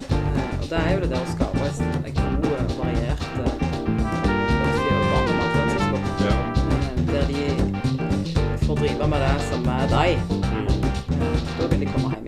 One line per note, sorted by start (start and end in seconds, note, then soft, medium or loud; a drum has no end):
0.01 snare soft
0.01 closed hi-hat soft
0.09 0.42 G1 medium
0.09 0.27 D3 medium
0.09 0.28 F3 medium
0.09 0.34 A#3 medium
0.09 0.28 A#3 medium
0.09 0.34 D4 medium
0.09 0.28 D4 medium
0.09 0.35 F4 medium
0.09 0.28 G4 medium
0.09 0.35 A4 medium
0.09 kick medium
0.09 snare soft
0.09 closed hi-hat medium
0.09 low conga medium
0.09 shekere medium
0.26 kick medium
0.35 0.53 F3 medium
0.35 0.53 G3 medium
0.35 0.53 A#3 medium
0.35 0.53 D4 medium
0.35 0.54 G4 medium
0.35 snare medium
0.35 closed hi-hat soft
0.35 high conga medium
0.35 shekere soft
0.52 0.60 F1 medium
0.52 snare soft
0.52 closed hi-hat medium
0.62 closed hi-hat medium
0.62 shekere medium
0.75 0.97 A#1 medium
0.75 1.11 A#3 medium
0.75 0.92 A#3 soft
0.75 1.12 D4 medium
0.75 0.91 D4 medium
0.75 1.12 F4 medium
0.75 0.91 G4 medium
0.75 1.12 A4 medium
0.75 snare soft
0.75 low conga medium
0.87 0.97 F3 medium
0.87 kick medium
0.87 closed hi-hat soft
0.87 high conga medium
0.87 shekere soft
1.02 1.10 E3 medium
1.02 kick medium
1.02 closed hi-hat soft
1.13 1.30 F3 medium
1.13 1.23 F3 medium
1.13 1.30 A#3 medium
1.13 1.31 D4 medium
1.13 1.31 G4 medium
1.13 snare soft
1.13 closed hi-hat medium
1.13 shekere medium
1.27 1.44 E3 medium
1.27 low conga medium
1.39 muted fingered electric bass stroke soft
1.39 kick medium
1.39 snare medium
1.39 closed hi-hat medium
1.39 shekere soft
1.53 1.63 A#1 medium
1.53 1.71 F3 medium
1.53 1.69 A#3 soft
1.53 1.69 D4 soft
1.53 1.69 G4 medium
1.53 snare medium
1.53 closed hi-hat medium
1.64 closed hi-hat medium
1.64 high conga medium
1.64 shekere medium
1.77 1.99 E2 medium
1.77 1.91 A#3 medium
1.77 1.92 D4 medium
1.77 1.95 D4 medium
1.77 1.92 F4 medium
1.77 1.94 G4 medium
1.77 1.92 A4 medium
1.77 snare soft
1.82 1.95 A#3 soft
1.90 2.08 D3 medium
1.90 closed hi-hat medium
1.90 high conga medium
1.90 shekere soft
2.07 closed hi-hat soft
2.07 high conga medium
2.15 2.49 C2 medium
2.15 2.34 E3 medium
2.15 2.27 A#3 medium
2.15 2.34 A#3 medium
2.15 2.34 C4 medium
2.15 2.27 D4 medium
2.15 2.27 E4 medium
2.15 2.28 G4 loud
2.15 2.34 G4 medium
2.15 kick medium
2.15 closed hi-hat medium
2.15 low conga medium
2.15 shekere medium
2.31 2.48 C3 medium
2.31 kick medium
2.42 2.60 E3 medium
2.42 2.53 A#3 medium
2.42 2.60 A#3 medium
2.42 2.60 C4 medium
2.42 2.53 D4 medium
2.42 2.54 E4 medium
2.42 2.60 G4 medium
2.42 2.54 A4 medium
2.42 snare medium
2.42 closed hi-hat soft
2.42 high conga medium
2.42 shekere soft
2.57 2.67 A#1 medium
2.57 2.75 C3 medium
2.57 snare soft
2.57 closed hi-hat medium
2.68 2.92 A#3 medium
2.68 2.92 D4 medium
2.68 2.93 E4 medium
2.68 2.93 G4 loud
2.68 snare soft
2.68 closed hi-hat medium
2.68 shekere medium
2.82 3.03 E2 medium
2.82 2.98 A#3 soft
2.82 2.98 C4 medium
2.82 2.97 G4 medium
2.82 low conga medium
2.95 3.04 E3 medium
2.95 kick medium
2.95 snare soft
2.95 open hi-hat medium
2.95 high conga medium
2.95 shekere soft
3.08 3.26 D3 medium
3.08 kick medium
3.08 closed hi-hat medium
3.20 3.37 E3 medium
3.20 3.38 A#3 medium
3.20 3.38 C4 medium
3.20 3.38 G4 medium
3.20 snare soft
3.20 closed hi-hat medium
3.20 shekere medium
3.33 3.52 C3 medium
3.33 3.38 E4 medium
3.33 3.39 G4 medium
3.33 low conga medium
3.44 3.56 A#3 medium
3.44 3.56 D4 medium
3.44 3.56 E4 medium
3.44 3.56 G4 loud
3.44 muted fingered electric bass stroke soft
3.44 kick medium
3.44 snare medium
3.44 closed hi-hat medium
3.44 shekere soft
3.59 3.70 E2 medium
3.59 3.77 D3 medium
3.59 3.75 A#3 soft
3.59 3.75 C4 soft
3.59 3.75 G4 medium
3.59 snare medium
3.72 3.91 A#3 medium
3.72 3.91 D4 medium
3.72 3.92 E4 medium
3.72 3.92 G4 loud
3.72 closed hi-hat medium
3.72 high conga medium
3.72 shekere medium
3.86 4.07 A2 medium
3.86 3.94 E3 medium
3.86 4.01 A#3 medium
3.86 4.01 C4 medium
3.86 4.01 G4 medium
3.97 4.07 D3 medium
3.97 kick medium
3.97 open hi-hat medium
3.97 low conga medium
3.97 shekere soft
4.04 4.26 G2 medium
4.04 4.25 E4 medium
4.04 4.26 G4 medium
4.12 4.20 E3 medium
4.12 snare soft
4.12 closed hi-hat medium
4.12 low conga medium
4.22 4.44 G2 medium
4.22 4.42 A#3 medium
4.22 4.41 A#3 medium
4.22 4.43 D4 medium
4.22 4.41 D4 medium
4.22 4.43 F4 medium
4.22 4.41 G4 medium
4.22 4.43 A4 medium
4.22 muted clean electric guitar stroke medium
4.22 kick loud
4.22 closed hi-hat medium
4.22 high conga soft
4.22 shekere medium
4.27 4.78 A#2 loud
4.27 4.77 G4 medium
4.27 4.79 A#4 loud
4.48 4.81 D2 loud
4.48 4.66 G3 medium
4.48 kick medium
4.48 closed hi-hat soft
4.48 shekere medium
4.64 4.79 A#3 soft
4.64 4.79 D4 medium
4.64 4.78 G4 medium
4.64 snare soft
4.64 closed hi-hat medium
4.64 high conga loud
4.64 shekere soft
4.73 5.28 C3 medium
4.73 4.93 A#3 medium
4.73 4.93 D4 medium
4.73 4.94 F4 medium
4.73 4.94 A#4 medium
4.73 closed hi-hat medium
4.73 shekere medium
4.77 5.30 G4 loud
4.77 5.29 C5 loud
4.90 5.38 G2 medium
4.90 high conga medium
5.01 5.11 F3 medium
5.01 5.18 F3 medium
5.01 5.18 A#3 medium
5.01 5.19 D4 medium
5.01 5.19 G4 medium
5.01 open hi-hat medium
5.01 high conga medium
5.01 low conga medium
5.01 shekere soft
5.15 muted clean electric guitar stroke medium
5.15 kick medium
5.15 closed hi-hat medium
5.15 shekere medium
5.25 5.78 A#2 medium
5.25 5.44 F3 medium
5.25 5.37 F3 medium
5.25 5.41 A#3 medium
5.25 5.44 A#3 medium
5.25 5.42 D4 medium
5.25 5.44 D4 medium
5.25 5.42 F4 medium
5.25 5.45 G4 medium
5.25 5.42 A4 medium
5.25 5.79 A#4 loud
5.25 closed hi-hat medium
5.25 shekere medium
5.30 5.80 G4 medium
5.40 5.59 E3 medium
5.40 shekere medium
5.54 5.74 D2 medium
5.54 snare soft
5.54 closed hi-hat medium
5.54 high conga loud
5.66 5.84 G3 medium
5.66 5.84 A#3 medium
5.66 5.82 A#3 soft
5.66 5.85 D4 medium
5.66 5.82 D4 medium
5.66 5.84 F4 medium
5.66 5.82 G4 medium
5.66 5.85 A4 medium
5.66 snare soft
5.66 closed hi-hat medium
5.66 shekere soft
5.78 6.10 G2 medium
5.78 5.91 A2 medium
5.78 5.92 F4 medium
5.78 5.91 A4 medium
5.78 closed hi-hat medium
5.78 high conga medium
5.78 shekere medium
5.93 6.08 A#3 soft
5.93 6.08 D4 soft
5.93 6.08 G4 medium
5.93 snare soft
6.04 6.79 G2 medium
6.04 6.22 D3 medium
6.04 6.78 E4 medium
6.04 6.78 G4 medium
6.04 snare soft
6.04 open hi-hat medium
6.04 low conga medium
6.04 shekere soft
6.18 6.28 G2 loud
6.18 6.31 A#3 medium
6.18 6.31 D4 medium
6.18 6.31 F4 medium
6.18 6.31 A4 medium
6.18 snare soft
6.18 closed hi-hat medium
6.18 shekere medium
6.29 6.41 C2 loud
6.29 6.47 E3 medium
6.29 6.47 A#3 medium
6.29 6.47 C4 medium
6.29 6.48 G4 medium
6.29 kick loud
6.29 closed hi-hat medium
6.29 high conga soft
6.29 shekere medium
6.45 6.62 A#2 medium
6.55 6.87 C2 loud
6.55 6.76 A#3 medium
6.55 6.76 D4 medium
6.55 6.76 E4 medium
6.55 6.77 G4 medium
6.55 kick medium
6.55 snare soft
6.55 closed hi-hat medium
6.55 shekere medium
6.70 6.87 C3 medium
6.70 6.85 A#3 medium
6.70 6.85 C4 medium
6.70 6.85 G4 medium
6.70 kick medium
6.70 snare soft
6.70 closed hi-hat medium
6.70 high conga loud
6.70 shekere soft
6.81 closed hi-hat medium
6.81 high conga soft
6.81 shekere medium
6.96 7.44 E2 medium
6.96 snare soft
6.96 high conga medium
7.07 7.17 E3 medium
7.07 7.25 E3 medium
7.07 7.23 A#3 medium
7.07 7.25 A#3 medium
7.07 7.25 C4 medium
7.07 7.23 D4 medium
7.07 7.23 E4 medium
7.07 7.25 G4 medium
7.07 7.24 G4 medium
7.07 open hi-hat medium
7.07 low conga medium
7.07 shekere soft
7.21 7.38 D3 medium
7.21 kick medium
7.21 closed hi-hat medium
7.21 shekere medium
7.33 7.50 A#3 medium
7.33 7.51 C4 medium
7.33 7.51 G4 medium
7.33 muted clean electric guitar stroke medium
7.33 closed hi-hat medium
7.33 high conga soft
7.33 shekere medium
7.47 7.64 E3 medium
7.47 7.65 A#3 medium
7.47 7.66 D4 medium
7.47 7.65 E4 medium
7.47 7.66 G4 loud
7.47 snare soft
7.47 shekere medium
7.58 7.79 G2 medium
7.58 kick medium
7.58 snare soft
7.58 closed hi-hat medium
7.58 high conga loud
7.74 7.89 A#3 soft
7.74 7.88 C4 medium
7.74 7.88 G4 medium
7.74 shekere soft
7.84 7.95 C3 medium
7.84 closed hi-hat medium
7.84 high conga medium
7.84 shekere medium
7.99 8.07 E3 medium
7.99 8.12 A#3 medium
7.99 8.14 A#3 medium
7.99 8.12 D4 medium
7.99 8.12 E4 medium
7.99 8.13 G4 medium
7.99 muted clean electric guitar stroke medium
8.10 8.21 G2 medium
8.10 8.20 D3 medium
8.10 snare soft
8.10 open hi-hat medium
8.10 low conga medium
8.10 shekere soft
8.25 8.32 E3 medium
8.25 shekere medium
8.35 8.56 G1 medium
8.35 8.52 D3 medium
8.35 8.53 F3 medium
8.35 8.55 A#3 medium
8.35 8.54 A#3 medium
8.35 8.56 D4 medium
8.35 8.54 D4 medium
8.35 8.56 F4 medium
8.35 8.54 G4 medium
8.35 8.56 A4 loud
8.35 kick loud
8.35 closed hi-hat medium
8.35 shekere medium
8.61 8.93 D2 loud
8.61 8.78 G3 medium
8.61 kick medium
8.61 closed hi-hat soft
8.61 shekere medium
8.76 8.91 D4 medium
8.76 8.91 G4 medium
8.76 closed hi-hat medium
8.76 high conga loud
8.76 shekere soft
8.87 9.07 A#3 medium
8.87 9.07 D4 medium
8.87 9.07 F4 medium
8.87 9.07 G4 loud
8.87 snare soft
8.87 closed hi-hat medium
8.87 shekere medium
9.02 9.50 G1 medium
9.02 snare soft
9.02 high conga medium
9.13 9.30 F3 medium
9.13 9.30 A#3 medium
9.13 9.30 D4 medium
9.13 9.31 G4 medium
9.13 open hi-hat medium
9.13 high conga medium
9.13 low conga medium
9.13 shekere soft
9.26 9.35 E3 medium
9.26 kick medium
9.26 snare soft
9.26 closed hi-hat soft
9.26 shekere medium
9.38 9.56 F3 medium
9.38 9.55 A#3 loud
9.38 9.55 D4 medium
9.38 9.57 D4 medium
9.38 9.55 F4 medium
9.38 9.57 G4 medium
9.38 9.55 A4 loud
9.38 muted clean electric guitar stroke medium
9.38 closed hi-hat medium
9.38 high conga soft
9.38 shekere medium
9.52 9.70 E3 medium
9.52 shekere medium
9.64 9.85 D2 medium
9.64 closed hi-hat medium
9.64 high conga medium
9.78 9.96 F3 medium
9.78 9.97 A#3 medium
9.78 9.94 D4 medium
9.78 9.97 D4 medium
9.78 9.97 F4 medium
9.78 9.97 A4 medium
9.78 snare soft
9.78 closed hi-hat medium
9.78 shekere soft
9.88 10.21 G1 medium
9.88 snare soft
9.88 closed hi-hat medium
9.88 high conga medium
9.88 shekere medium
10.05 10.20 A#3 medium
10.05 10.20 D4 medium
10.05 10.20 G4 medium
10.05 snare soft
10.16 10.33 F3 medium
10.16 open hi-hat medium
10.16 low conga medium
10.16 shekere soft
10.30 10.40 G2 loud
10.30 10.42 A#3 medium
10.30 10.42 D4 medium
10.30 10.43 F4 medium
10.30 10.43 A4 medium
10.30 closed hi-hat medium
10.30 shekere medium
10.42 10.54 C2 loud
10.42 10.59 E3 medium
10.42 10.59 A#3 medium
10.42 10.60 C4 medium
10.42 10.60 G4 medium
10.42 kick medium
10.42 closed hi-hat medium
10.42 shekere medium
10.57 10.74 C3 medium
10.66 10.99 C2 loud
10.66 10.86 A#3 medium
10.66 10.87 D4 medium
10.66 10.87 E4 medium
10.66 10.87 G4 medium
10.66 kick medium
10.66 snare soft
10.66 closed hi-hat medium
10.66 shekere medium
10.83 11.00 C3 medium
10.83 10.98 A#3 medium
10.83 10.98 C4 medium
10.83 10.97 G4 medium
10.83 kick medium
10.83 snare soft
10.83 closed hi-hat medium
10.83 high conga loud
10.83 shekere soft
10.94 closed hi-hat medium
10.94 high conga soft
10.94 shekere medium
11.08 11.57 E2 medium
11.08 snare soft
11.08 high conga medium
11.20 11.29 E3 medium
11.20 11.37 E3 medium
11.20 11.35 A#3 medium
11.20 11.37 A#3 medium
11.20 11.38 C4 medium
11.20 11.35 D4 medium
11.20 11.35 E4 medium
11.20 11.38 G4 medium
11.20 11.35 A#4 loud
11.20 open hi-hat medium
11.20 low conga medium
11.20 shekere soft
11.34 11.51 D3 medium
11.34 kick medium
11.34 snare soft
11.34 closed hi-hat medium
11.34 shekere medium
11.45 11.63 E3 medium
11.45 11.63 A#3 medium
11.45 11.63 C4 medium
11.45 11.63 G4 medium
11.45 closed hi-hat medium
11.45 high conga soft
11.45 shekere medium
11.59 11.76 C3 medium
11.59 11.77 A#3 medium
11.59 11.77 D4 medium
11.59 11.77 E4 medium
11.59 11.77 G4 medium
11.59 shekere medium
11.71 11.91 G2 medium
11.71 kick medium
11.71 snare soft
11.71 closed hi-hat medium
11.71 high conga loud
11.84 12.02 D3 medium
11.84 12.01 A#3 soft
11.84 12.00 C4 medium
11.84 12.00 G4 medium
11.84 snare soft
11.84 shekere soft
11.96 12.08 C3 loud
11.96 closed hi-hat medium
11.96 high conga medium
11.96 shekere medium
12.11 12.14 E3 medium
12.11 12.14 G4 medium
12.11 high conga medium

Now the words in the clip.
Uh, og det er jo det der å skape ei god, eh, variert ungdomstid og barndom òg, for den saks skyld. Ja. Uh, der de får drive med det som er deg. Mm. Eh, og da vil de komme hjem